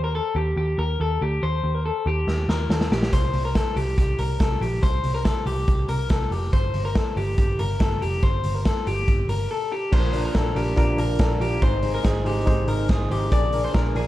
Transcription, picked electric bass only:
0.00 0.19 D#2 medium
0.35 0.53 D#2 medium
0.57 0.74 D#2 medium
0.78 0.96 D#2 medium
1.00 1.17 D#2 medium
1.21 1.39 D2 medium
1.43 1.60 D#2 medium
1.64 1.90 D#2 medium
2.06 2.24 D#2 loud
2.27 2.45 D#2 medium
2.48 2.66 D#2 medium
2.70 2.87 D#2 medium
2.91 3.08 A#1 medium
3.13 3.30 C2 medium
3.34 3.60 C2 medium
3.76 3.94 C2 medium
3.98 4.15 C2 medium
4.19 4.36 C2 medium
4.40 4.58 C2 medium
4.61 4.79 A#1 medium
4.83 5.00 C2 medium
5.04 5.30 C2 medium
5.46 5.64 C2 medium
5.68 5.85 C2 medium
5.88 6.06 C2 medium
6.10 6.28 C2 medium
6.31 6.49 F1 medium
6.53 6.70 G1 medium
6.74 7.00 G1 medium
7.17 7.34 G1 medium
7.38 7.55 G1 medium
7.59 7.77 G1 medium
7.80 7.98 G1 medium
8.02 8.19 F1 medium
8.23 8.40 G1 medium
8.45 8.71 G1 medium
8.87 9.04 G1 medium
9.08 9.25 G1 medium
9.29 9.46 G1 medium
9.93 10.27 A#1 loud
10.35 10.52 A#1 medium
10.56 10.73 A#1 medium
10.77 10.95 A#1 medium
10.98 11.16 A#1 medium
11.20 11.37 A#1 loud
11.40 11.58 A#1 medium
11.62 11.97 G#1 medium
12.05 12.22 G#1 medium
12.26 12.43 G#1 medium
12.47 12.64 G#1 medium
12.68 12.85 G#1 medium
12.89 13.07 G#1 loud
13.11 13.28 G#1 medium
13.32 13.67 A#1 loud
13.75 13.92 A#1 medium
13.95 14.07 A#1 loud

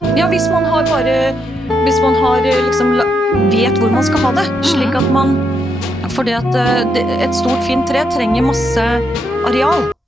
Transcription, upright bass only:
0.02 1.64 A1 medium
1.68 3.03 E2 medium
3.06 muted upright bass stroke soft
3.33 4.13 G2 medium
4.17 4.96 G2 medium
4.98 6.06 F#2 medium
6.10 6.36 A#2 soft
6.38 6.64 C3 medium
6.65 8.28 F2 medium
8.31 9.11 C2 medium
9.13 9.92 E2 medium

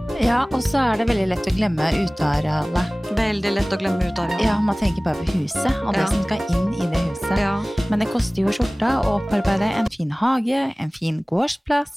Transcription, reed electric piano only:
0.00 0.23 D5 loud
0.08 0.16 D4 medium
0.08 0.16 F4 medium
0.08 0.17 G#4 medium
0.08 0.17 C5 medium
0.25 0.38 C5 medium
0.38 0.52 G4 medium
0.52 0.59 D4 medium
0.52 0.59 F4 medium
0.52 0.59 G#4 medium
0.52 1.34 A#4 medium
0.94 1.01 D4 medium
0.94 1.01 F4 medium
0.94 1.01 G#4 medium
0.94 1.01 C5 medium
1.35 1.43 D4 medium
1.35 1.43 F4 medium
1.35 1.43 G#4 medium
1.35 1.43 C5 medium
1.78 1.85 D4 medium
1.78 1.85 F4 medium
1.78 1.85 G#4 medium
1.78 1.86 C5 medium
1.87 1.91 E5 medium
1.93 2.06 F5 loud
2.07 2.20 C5 medium
2.19 2.27 D4 medium
2.19 2.27 F4 medium
2.19 2.27 G#4 medium
2.19 2.27 C5 medium
2.19 2.34 F5 medium
2.37 2.49 C5 medium
2.51 2.63 F5 medium
2.61 2.68 D4 medium
2.61 2.68 F4 medium
2.61 2.69 G#4 medium
2.61 2.69 A#4 medium
2.65 2.77 C5 medium
2.74 2.77 E5 medium
2.78 2.90 F5 medium
2.91 3.03 C5 medium
3.03 3.10 D4 medium
3.03 3.11 F4 medium
3.03 3.11 G#4 medium
3.03 3.11 C5 medium
3.03 3.28 D#5 medium
3.45 3.53 C#4 medium
3.45 3.53 F4 medium
3.45 3.53 G4 medium
3.45 3.53 A#4 medium
3.57 3.60 A4 medium
3.62 3.74 A#4 medium
3.76 3.89 D#5 medium
3.86 3.94 C#4 medium
3.86 3.94 F4 medium
3.86 3.94 G4 medium
3.86 3.95 A#4 medium
3.86 4.15 F5 medium
4.16 4.29 A#5 loud
4.27 4.36 C#4 medium
4.27 4.36 F4 medium
4.27 4.36 G4 medium
4.27 4.37 A#4 medium
4.27 4.30 A5 medium
4.31 5.12 A#5 loud
4.71 4.78 C#4 medium
4.71 4.78 F4 medium
4.71 4.78 G4 medium
4.71 4.79 A#4 medium
5.13 5.20 C#4 medium
5.13 5.20 F4 medium
5.13 5.20 G4 medium
5.13 5.21 A#4 medium
5.51 5.62 C#4 medium
5.51 5.55 E5 medium
5.55 5.62 F4 medium
5.55 5.63 G4 medium
5.55 5.63 C#5 medium
5.55 5.69 F5 loud
5.70 5.83 C#5 medium
5.82 5.96 A#4 medium
5.93 6.04 C#4 medium
5.93 6.04 F4 medium
5.93 6.04 G4 medium
5.93 5.97 E5 medium
5.97 6.04 A#4 medium
5.97 6.11 F5 medium
6.11 6.25 C#5 medium
6.25 6.38 A#4 medium
6.36 6.46 C#4 medium
6.36 6.46 F4 medium
6.36 6.46 G4 medium
6.36 6.39 E5 medium
6.40 6.46 A#4 medium
6.40 6.53 F5 medium
6.54 6.67 C#5 medium
6.67 6.80 A#4 medium
6.80 6.87 D4 medium
6.80 6.87 F4 medium
6.80 6.87 G#4 medium
6.80 6.88 C5 medium
6.80 6.94 F5 medium
6.95 7.08 C#5 medium
7.10 7.22 A#4 medium
7.19 7.29 D4 medium
7.19 7.29 F4 medium
7.19 7.30 G#4 medium
7.19 7.23 A4 medium
7.23 8.04 A#4 loud
7.23 7.30 C5 medium
7.63 7.70 D4 medium
7.63 7.71 F4 medium
7.63 7.71 G#4 medium
7.63 7.71 C5 medium
8.04 8.12 D4 medium
8.04 8.12 F4 medium
8.04 8.12 G#4 medium
8.04 8.13 C5 medium
8.46 8.54 D4 medium
8.46 8.54 F4 medium
8.46 8.54 G#4 medium
8.46 8.55 C5 medium
8.86 8.96 D4 medium
8.86 8.96 F4 medium
8.86 8.96 G#4 medium
8.86 8.96 C5 medium
8.86 8.90 E5 medium
8.90 9.03 F5 loud
9.05 9.18 C#5 medium
9.17 9.31 A#4 medium
9.28 9.37 D4 medium
9.28 9.38 F4 medium
9.28 9.38 G#4 medium
9.28 9.38 C5 medium
9.28 9.31 E5 medium
9.32 9.45 F5 loud
9.45 9.58 C#5 medium
9.58 9.72 A#4 medium
9.69 9.79 D4 medium
9.69 9.80 F4 medium
9.69 9.80 G#4 medium
9.69 9.73 E5 medium
9.73 9.80 C5 medium
9.73 9.87 F5 loud

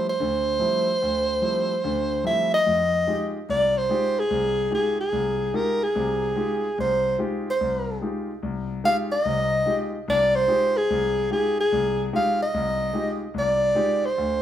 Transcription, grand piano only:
0.20 0.56 D2 medium
0.20 0.56 D3 medium
0.60 0.89 F3 soft
0.60 0.89 G3 soft
0.60 0.89 A3 soft
0.60 0.89 C4 soft
0.60 0.89 E4 medium
1.02 1.38 D2 medium
1.42 1.71 F3 soft
1.42 1.71 G3 soft
1.42 1.72 A3 soft
1.42 1.72 C4 soft
1.42 1.72 E4 medium
1.84 2.20 D2 medium
1.84 2.20 D3 medium
2.24 2.53 F3 medium
2.24 2.53 G3 soft
2.24 2.54 A3 soft
2.24 2.54 C4 soft
2.24 2.54 E4 medium
2.67 3.02 F2 medium
3.07 3.36 G#3 medium
3.07 3.36 D#4 soft
3.07 3.36 F4 soft
3.07 3.37 G4 medium
3.49 3.84 C2 medium
3.89 4.18 G#3 medium
3.89 4.19 D#4 medium
3.89 4.19 F4 soft
3.89 4.19 G4 medium
4.30 4.66 C2 medium
4.71 5.00 G#3 soft
4.71 5.00 D#4 soft
4.71 5.00 F4 soft
4.71 5.00 G4 soft
5.12 5.48 C2 medium
5.54 5.83 G#3 medium
5.54 5.83 D#4 medium
5.54 5.83 F4 medium
5.54 5.83 G4 medium
5.95 6.31 C2 medium
5.95 6.31 C3 medium
6.36 6.65 G#3 medium
6.36 6.65 D#4 soft
6.36 6.65 F4 soft
6.36 6.65 G4 medium
6.78 7.14 C2 medium
7.19 7.47 G#3 medium
7.19 7.48 D#4 medium
7.19 7.47 F4 medium
7.19 7.48 G4 medium
7.61 7.96 C2 medium
8.02 8.30 G#3 soft
8.02 8.30 D#4 soft
8.02 8.30 F4 soft
8.02 8.30 G4 soft
8.43 8.78 C2 medium
8.84 9.12 G#3 medium
8.84 9.13 D#4 soft
8.84 9.13 F4 soft
8.84 9.13 G4 medium
9.25 9.60 C2 medium
9.25 9.61 C3 medium
9.66 9.94 G#3 soft
9.66 9.94 D#4 soft
9.66 9.95 F4 soft
9.66 9.95 G4 medium
10.08 10.43 C2 medium
10.48 10.76 G#3 medium
10.48 10.77 D#4 soft
10.48 10.76 F4 medium
10.48 10.77 G4 medium
10.90 11.25 C2 medium
11.30 11.59 G#3 soft
11.30 11.59 D#4 medium
11.30 11.59 F4 soft
11.30 11.59 G4 medium
11.72 12.07 C2 medium
12.13 12.41 G#3 medium
12.13 12.41 D#4 soft
12.13 12.41 F4 medium
12.13 12.41 G4 medium
12.54 12.89 C2 medium
12.93 13.22 G#3 medium
12.93 13.23 D#4 soft
12.93 13.23 F4 soft
12.93 13.23 G4 medium
13.34 13.70 C2 medium
13.75 14.04 G#3 medium
13.75 14.05 D#4 medium
13.75 14.05 F4 soft
13.75 14.05 G4 medium
14.18 14.41 D2 medium

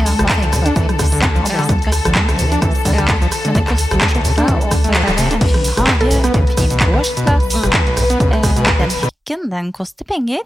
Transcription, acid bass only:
0.19 0.28 D2 loud
0.42 0.54 D2 medium
0.53 0.60 D3 medium
0.66 0.74 D4 medium
0.76 0.87 E3 medium
0.99 1.06 D3 loud
1.12 1.21 D3 loud
1.35 1.41 F3 medium
1.59 1.67 D3 medium
1.69 1.73 D3 loud
2.05 2.14 D2 loud
2.29 2.40 D2 medium
2.39 2.46 D3 medium
2.52 2.60 D4 loud
2.62 2.73 E3 medium
2.85 2.92 D3 loud
2.98 3.07 D3 loud
3.09 3.13 D3 medium
3.22 3.27 F3 medium
3.45 3.53 D3 medium
3.55 3.59 D3 loud
3.91 4.00 D2 loud
4.15 4.26 D2 medium
4.25 4.32 D3 medium
4.38 4.46 D4 medium
4.48 4.59 E3 medium
4.71 4.76 D3 medium
4.84 4.96 A3 medium
4.95 5.02 E3 medium
5.08 5.11 F3 medium
5.18 5.29 C3 loud
5.31 5.34 D4 medium
5.41 5.45 B2 loud
5.77 5.86 B1 loud
6.01 6.12 B1 medium
6.11 6.18 B2 medium
6.24 6.32 B3 loud
6.34 6.45 C#3 medium
6.57 6.65 B2 loud
6.70 6.79 B2 loud
6.94 6.99 D3 medium
7.17 7.25 B2 medium
7.27 7.31 B2 loud
7.63 7.72 B1 loud
7.87 7.98 B1 medium
7.97 8.04 B2 medium
8.10 8.18 B3 loud
8.20 8.31 C#3 medium
8.43 8.51 B2 loud
8.56 8.65 B2 loud
8.67 8.71 B2 medium
8.80 8.85 D3 medium
9.03 9.09 B2 medium

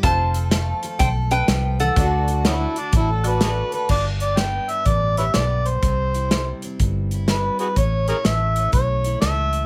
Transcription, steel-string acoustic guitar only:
0.04 1.48 F3 medium
0.36 0.53 A4 medium
0.53 1.49 A3 medium
0.53 0.83 A4 medium
0.84 1.01 A4 medium
1.02 1.31 A4 medium
1.32 1.95 A4 medium
1.49 1.80 F3 medium
1.81 1.97 E3 medium
1.97 3.88 D3 medium
1.97 2.45 A3 medium
1.97 3.88 D4 medium
1.97 2.28 F#4 medium
1.97 2.45 A4 medium
2.30 2.76 F#4 medium
2.46 3.40 A3 medium
2.46 2.93 A4 medium
2.78 3.25 F#4 medium
2.94 3.88 A2 medium
2.94 3.72 A4 medium
3.26 3.88 F#4 medium
3.42 3.88 A3 medium
3.74 3.88 A4 medium
3.90 4.85 G2 medium
3.90 4.69 D4 medium
4.23 5.17 G4 medium
4.39 5.34 B3 medium
4.70 5.81 D4 medium
4.87 5.83 G2 medium
5.19 5.81 G4 medium
5.35 5.81 B3 medium
5.83 6.80 C3 medium
5.83 6.63 C4 medium
6.15 7.11 E4 medium
6.31 7.28 G3 medium
6.65 7.75 C4 soft
6.81 7.77 G2 medium
7.14 7.76 E4 medium
7.29 7.75 G3 medium
7.78 9.65 A2 medium
7.78 8.57 C#4 medium
8.10 9.04 E4 medium
8.26 9.21 A3 medium
8.58 9.65 C#4 medium
8.72 9.65 E3 medium
9.06 9.65 E4 medium
9.22 9.65 A3 medium

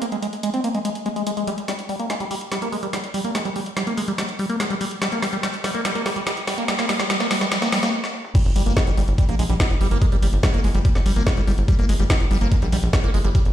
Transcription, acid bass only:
0.02 0.06 A#3 medium
0.12 0.17 G#3 medium
0.22 0.27 G#3 medium
0.43 0.50 G#3 medium
0.54 0.60 C4 medium
0.64 0.69 A#3 medium
0.75 0.79 G#3 medium
0.85 0.89 G#3 medium
1.06 1.08 G#3 loud
1.16 1.23 G#3 medium
1.27 1.31 G#3 medium
1.37 1.44 G#3 medium
1.47 1.50 G3 loud
1.68 1.73 G3 medium
1.89 1.96 G3 medium
2.00 2.06 A#3 medium
2.10 2.14 G#3 medium
2.20 2.25 G3 medium
2.31 2.35 G3 medium
2.52 2.58 G3 medium
2.62 2.69 A#3 medium
2.72 2.77 G#3 medium
2.83 2.87 G3 medium
2.93 2.98 G3 medium
3.14 3.21 G3 medium
3.24 3.31 A#3 medium
3.35 3.39 G#3 medium
3.45 3.50 G3 medium
3.56 3.60 G3 medium
3.77 3.83 G3 medium
3.87 3.94 A#3 medium
3.98 4.02 G#3 medium
4.08 4.12 G3 medium
4.18 4.23 G3 medium
4.39 4.46 G3 medium
4.50 4.56 A#3 medium
4.60 4.64 G#3 medium
4.70 4.75 G3 medium
4.81 4.85 G3 medium
5.02 5.08 G3 medium
5.12 5.19 A#3 medium
5.22 5.27 G3 medium
5.33 5.37 G3 medium
5.43 5.48 G3 medium
5.64 5.71 G3 medium
5.75 5.81 A#3 medium
5.85 5.92 G3 medium
5.95 6.02 A#3 medium
6.06 6.10 G3 medium
6.16 6.21 G3 medium
6.27 6.31 G3 medium
6.47 6.54 G3 medium
6.58 6.65 A#3 medium
6.68 6.75 G3 medium
6.79 6.85 A#3 medium
6.89 6.94 G3 medium
7.00 7.04 G3 medium
7.10 7.17 G3 medium
7.20 7.27 A#3 medium
7.31 7.35 G3 medium
7.41 7.46 G3 medium
7.52 7.58 G3 medium
7.62 7.69 A#3 medium
7.72 7.79 G3 medium
7.83 7.90 A#3 medium
8.35 8.39 G3 medium
8.56 8.63 G3 medium
8.66 8.73 A#3 medium
8.77 8.81 G#3 medium
8.87 8.92 G3 medium
8.97 9.02 G3 medium
9.18 9.25 G3 medium
9.29 9.35 A#3 medium
9.39 9.44 G#3 medium
9.50 9.54 G3 medium
9.60 9.64 G3 medium
9.81 9.88 G3 medium
9.91 9.98 A#3 medium
10.02 10.06 G#3 medium
10.12 10.17 G3 medium
10.22 10.27 G3 medium
10.43 10.50 G3 medium
10.54 10.61 A#3 medium
10.64 10.69 G#3 medium
10.75 10.79 G3 medium
10.85 10.89 G3 medium
11.06 11.13 G3 medium
11.16 11.23 A#3 medium
11.27 11.31 G#3 medium
11.37 11.42 G3 medium
11.47 11.52 G3 medium
11.68 11.75 G3 medium
11.79 11.85 A#3 medium
11.89 11.94 G#3 medium
12.00 12.04 G3 medium
12.10 12.14 G3 medium
12.31 12.38 G3 medium
12.41 12.48 A#3 medium
12.52 12.56 G#3 medium
12.62 12.67 G3 medium
12.72 12.77 G3 medium
12.93 13.00 G3 medium
13.04 13.10 A#3 medium
13.14 13.19 G#3 medium
13.25 13.29 G3 medium
13.35 13.39 G3 medium

